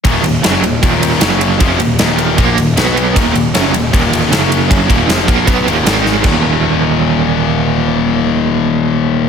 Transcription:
<<
  \new Staff \with { instrumentName = "Distorted electric guitar" } { \clef bass \time 4/4 \key ees \minor \tempo 4 = 155 <ees, bes, ees>8 <ees, bes,>8 <ges, des ges>8 <ees, bes,>8 <ees, bes, ees>4 <ges, des ges>4 | <f, c f>8 <ees, bes,>8 <ees, bes, ees>4 <bes, f bes>8 <ees, bes,>8 <b, fis b>4 | <ees, bes, ees>8 <ees, bes,>8 <ges, des ges>8 <ees, bes,>8 <ees, bes, ees>4 <ges, des ges>4 | <ges, des ges>8 <ees, bes, ees>8 <f, c f>8 <bes, f bes>8 <ces ges ces'>8 <ees, bes, ees>8 <aes, ees aes>4 |
<ees, bes, ees>1~ | <ees, bes, ees>1 | }
  \new Staff \with { instrumentName = "Overdriven electric guitar" } { \clef bass \time 4/4 \key ees \minor <ees, bes, ees>8 <ees, bes,>8 <ges, des ges>8 <ees, bes,>8 <ees, bes, ees>4 <ges, des ges>4 | <f, c f>8 <ees, bes,>8 <ees, bes, ees>4 <bes, f bes>8 <ees, bes,>8 <b, fis b>4 | <ees, bes, ees>8 <ees, bes,>8 <ges, des ges>8 <ees, bes,>8 <ees, bes, ees>4 <ges, des ges>4 | <ges, des ges>8 <ees, bes, ees>8 <f, c f>8 <bes, f bes>8 <ces ges ces'>8 <ees, bes, ees>8 <aes, ees aes>4 |
<ees, bes, ees>1~ | <ees, bes, ees>1 | }
  \new Staff \with { instrumentName = "Picked electric bass" } { \clef bass \time 4/4 \key ees \minor ees,,8 ees,,8 ges,,8 ees,,8 ees,,4 ges,,4 | f,,8 ees,,8 ees,,4 bes,,8 ees,,8 b,,4 | ees,,8 ees,,8 ges,,8 ees,,8 ees,,4 ges,,4 | ges,,8 ees,,8 f,,8 bes,,8 ces,8 ees,,8 aes,,4 |
ees,,1~ | ees,,1 | }
  \new DrumStaff \with { instrumentName = "Drums" } \drummode { \time 4/4 <bd cymr>8 cymr8 <cymr sn>8 cymr8 <bd cymr>8 cymr8 <cymr sn>8 cymr8 | <bd cymr>8 cymr8 <cymr sn>8 cymr8 <bd cymr>8 cymr8 <cymr sn>8 cymr8 | <bd cymr>8 cymr8 <cymr sn>8 cymr8 <bd cymr>8 cymr8 <cymr sn>8 cymr8 | <bd cymr>8 <bd cymr>8 <cymr sn>8 <bd cymr>8 <bd cymr>8 cymr8 <cymr sn>8 sn8 |
<cymc bd>4 r4 r4 r4 | r4 r4 r4 r4 | }
>>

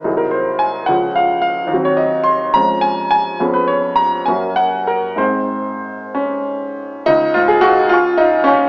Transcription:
\new Staff \with { instrumentName = "Grand piano" } { \time 6/8 \key des \major \tempo 4. = 71 << { r16 bes'16 c''8 aes''8 ges''8 f''8 f''8 | r16 des''16 ees''8 c'''8 bes''8 aes''8 aes''8 | r16 ces''16 des''8 bes''8 aes''8 ges''8 bes'8 | c''4. des'4. |
ees'8 f'16 aes'16 ges'8 f'8 ees'8 des'8 | } \\ { <c, ges ees' aes'>4. <des, f des' aes'>4. | <ees, ges c' ges'>4. <f, aes des' f'>4. | <f, ces' des' aes'>4. <ges, bes des' ges'>4. | <aes, aes c' ees'>2. |
des,8 aes,8 <f'' aes'' des'''>8 <f'' aes'' des'''>8 f''8 <f'' aes'' des'''>8 | } >> }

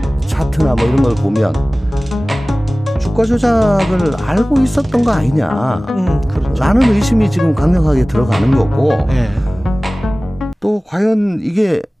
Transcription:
<<
  \new Staff \with { instrumentName = "Synth pluck" } { \clef bass \time 4/4 \key gis \phrygian \tempo 4 = 159 cis4 cis8 gis8 cis8 cis'8 cis8 cis''8 | cis4 cis8 gis8 cis8 cis'8 cis8 cis''8 | gis,4 gis,8 dis8 gis,8 gis8 gis,8 b8 | gis,4 gis,8 dis8 gis,8 gis8 gis,8 b8 |
cis4 cis8 gis8 cis8 cis'8 cis8 cis''8 | cis4 cis8 gis8 cis8 cis'8 cis8 cis''8 | fis,4 fis,8 fis8 fis,8 a8 fis,8 cis'8 | }
  \new Staff \with { instrumentName = "808-style bass" } { \clef bass \time 4/4 \key gis \phrygian cis,8 gis,16 cis,8 b,,16 cis,4 gis,4. | cis,8 b,,4~ b,,16 gis,16. b,,16. gis,4~ gis,16 cis,16 | gis,,8. gis,,8 dis,16 gis,,4 gis,,4. | gis,,8 gis,,16 gis,,4~ gis,,16 r2 |
cis,8 gis,16 cis,8 b,,16 cis,4 gis,4. | cis,8 b,,4~ b,,16 gis,16. b,,16. gis,4~ gis,16 cis,16 | fis,,8. fis,,8 cis,16 fis,,4 fis,,4. | }
  \new DrumStaff \with { instrumentName = "Drums" } \drummode { \time 4/4 <hh bd>8 hh16 bd16 hh8 <hh bd>8 \tuplet 3/2 { <hc hh>16 r16 r16 <hh bd>16 hh16 hh16 } hh8 hh8 | <hh bd>8 <hho bd>16 bd16 hh32 hh32 hh32 hh32 hh8 <hc hh>8 <hh bd>8 hh8 hh16 bd16 | <hh bd>8 hh16 bd16 hh8 <hh bd>8 \tuplet 3/2 { <hc hh>16 r16 r16 <hh bd>16 hh16 hh16 } hh8 hh8 | <hh bd>8 <hh hho bd>32 hh32 <hh bd>32 hh32 <hh ss>32 hh32 hh32 hh32 hh8 r4 r4 |
bd8. bd16 r8 bd8 hc8 bd8 r4 | bd8 bd16 bd16 r4 hc8 bd8 r8. bd16 | bd8. bd16 r8 bd8 hc8 bd8 r4 | }
>>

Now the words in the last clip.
차트나 뭐 이런 걸 보면 주가 조작을 알고 있었던 거 아니냐. 음, 그렇죠. 라는 의심이 지금 강력하게 들어가는 거고 예. 또 과연 이게